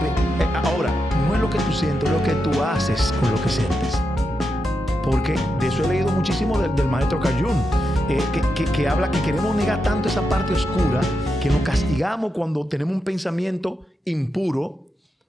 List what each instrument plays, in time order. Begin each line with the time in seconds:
Already playing: fingered electric bass C2, steel-string acoustic guitar C#3 F3 A#3 C#4, string section F3 F4 A#4, clean electric guitar A#3 F#4
0.17 fingered electric bass C#2, string section C#3 C4, steel-string acoustic guitar C#3 F3 G#3 C4, clean electric guitar G#3 F4, kick, ride
0.41 clean electric guitar C4 G#4, kick, ride
0.52 steel-string acoustic guitar F3 G#3 C4
0.64 clean electric guitar G#3 F4, snare, ride
0.87 fingered electric bass C#2, clean electric guitar C#4 A#4, ride
1.11 fingered electric bass G#1, steel-string acoustic guitar C#3 F3 G#3 C4, clean electric guitar C4 G#4, kick, ride
1.33 fingered electric bass G#1, steel-string acoustic guitar C#3 F3 G#3 C4, clean electric guitar G#3 F4, kick, ride
1.56 steel-string acoustic guitar C#3 F3 G#3, clean electric guitar C4 G#4, snare, ride
1.60 steel-string acoustic guitar C4
1.80 fingered electric bass F1, steel-string acoustic guitar C#3 F3 G#3 C4, ride
2.04 fingered electric bass F#1, steel-string acoustic guitar F#2 C#3 F#3 A3 C#4, string section C#3 F#3 A3, clean electric guitar A3 F#4, ride
2.28 clean electric guitar C#4 A4, ride
2.40 steel-string acoustic guitar F#3 A3 C#4
2.52 clean electric guitar A3 F#4, snare, ride
2.75 fingered electric bass F#1, clean electric guitar F4 C#5, ride
2.98 fingered electric bass C#2, steel-string acoustic guitar C#3 F#3 A3 C#4, clean electric guitar C#4 A4, kick, snare
3.11 snare
3.21 fingered electric bass F#1, steel-string acoustic guitar C#3 F#3 A3 C#4, clean electric guitar C4 G#4, snare
3.35 snare
3.44 fingered electric bass A1, steel-string acoustic guitar C#3 F#3 A3 C#4, snare
3.58 snare
3.68 fingered electric bass C2, steel-string acoustic guitar C#3 F#3 A3 C#4, clean electric guitar A3 F#4, snare
3.82 snare
3.92 fingered electric bass C#2, steel-string acoustic guitar C#3 F3 G#3 C4, clean electric guitar C4 G#4, kick, closed hi-hat
4.17 clean electric guitar C#4 A#4, kick, closed hi-hat
4.27 fingered electric bass A#1, steel-string acoustic guitar F3 G#3 C4
4.40 clean electric guitar C4 G#4, snare, closed hi-hat
4.51 steel-string acoustic guitar C#3 F3 G#3 C4
4.64 fingered electric bass G#1, clean electric guitar D#4 C5, kick, closed hi-hat
4.88 fingered electric bass G#1, clean electric guitar F4 C5, kick, closed hi-hat
4.99 steel-string acoustic guitar C#3 F3 G#3 C4
5.11 fingered electric bass C2, clean electric guitar C4 G#4, kick, closed hi-hat
5.34 fingered electric bass G#1, steel-string acoustic guitar C#3 F3 G#3 C4, clean electric guitar C#4 A#4, snare, closed hi-hat
5.59 fingered electric bass F1, clean electric guitar C4 G#4, open hi-hat
5.82 fingered electric bass F#1, steel-string acoustic guitar F#2 C#3 F3 A#3 C#4, clean electric guitar A#3 F#4, closed hi-hat
6.07 clean electric guitar C4 G#4, closed hi-hat
6.18 steel-string acoustic guitar F3 A#3 C#4
6.30 fingered electric bass A#1, clean electric guitar A#3 F#4, snare, closed hi-hat
6.41 steel-string acoustic guitar F#2 C#3 F3 A#3 C#4
6.54 fingered electric bass F#1, clean electric guitar C#4 A#4, kick, closed hi-hat
6.77 clean electric guitar C#4 A#4, kick, closed hi-hat
6.88 steel-string acoustic guitar F#2 C#3 F3 A#3 C#4
7.01 fingered electric bass F#1, clean electric guitar C4 G#4, kick, closed hi-hat
7.24 fingered electric bass A#1, steel-string acoustic guitar C#3 F3 A#3 C#4, clean electric guitar C#4 A#4, snare, closed hi-hat
7.48 fingered electric bass C2, clean electric guitar A#3 F#4, open hi-hat
7.72 fingered electric bass C#2, steel-string acoustic guitar C#3 F3 G#3 C4, string section C#3 C4 F4, clean electric guitar C4 G#4, kick, closed hi-hat
7.96 clean electric guitar C#4 A#4, kick, closed hi-hat
8.08 fingered electric bass A#1, steel-string acoustic guitar G#3 C4
8.12 steel-string acoustic guitar F3
8.19 clean electric guitar C4 G#4, snare, closed hi-hat
8.32 steel-string acoustic guitar C#3 F3 G#3 C4
8.43 fingered electric bass G#1, clean electric guitar D#4 C5, kick, closed hi-hat
8.66 fingered electric bass G#1, clean electric guitar F4 C5, kick, closed hi-hat
8.79 steel-string acoustic guitar C#3 F3 G#3 C4
8.90 fingered electric bass C2, clean electric guitar C4 G#4, kick, closed hi-hat
9.13 fingered electric bass G#1, steel-string acoustic guitar C#3 F3 G#3, clean electric guitar C#4 A#4, snare, closed hi-hat
9.18 steel-string acoustic guitar C4
9.36 fingered electric bass F1, clean electric guitar C4 G#4, open hi-hat
9.60 fingered electric bass F#1, steel-string acoustic guitar F#2 C#3 F#3 A3 C#4, string section F#3 C#4 A4, clean electric guitar A3 F#4, closed hi-hat
9.84 clean electric guitar C4 G#4, kick, closed hi-hat
9.96 steel-string acoustic guitar F#3 A3 C#4
10.07 fingered electric bass A1, clean electric guitar A3 F#4, snare, closed hi-hat
10.19 steel-string acoustic guitar F#2 C#3 F#3 A3 C#4
10.31 fingered electric bass F#1, clean electric guitar C#4 A4, kick, closed hi-hat
10.55 clean electric guitar C#4 A4, kick, closed hi-hat
10.66 steel-string acoustic guitar F#2 C#3 F#3 A3 C#4
10.78 fingered electric bass F#1, clean electric guitar C4 G#4, kick, closed hi-hat
11.02 fingered electric bass A1, steel-string acoustic guitar C#3 F#3 A3 C#4, clean electric guitar C#4 A4, snare, closed hi-hat
11.26 fingered electric bass C2, clean electric guitar A3 F#4, open hi-hat
11.49 fingered electric bass C#2, steel-string acoustic guitar C#3 F3 G#3 C4, string section C#3 C4 F4, clean electric guitar G#3, kick, snare
11.73 fingered electric bass C#2, steel-string acoustic guitar C#3 F3 G#3 C4, clean electric guitar G#3, kick, crash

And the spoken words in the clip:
eh, eh, ahora, no es lo que tú sientes, es lo que tú haces con lo que sientes. Porque de eso he leído muchísimo del, del maestro Carl Jung, eh, que, que- que habla que queremos negar tanto esa parte oscura que nos castigamos cuando tenemos un pensamiento impuro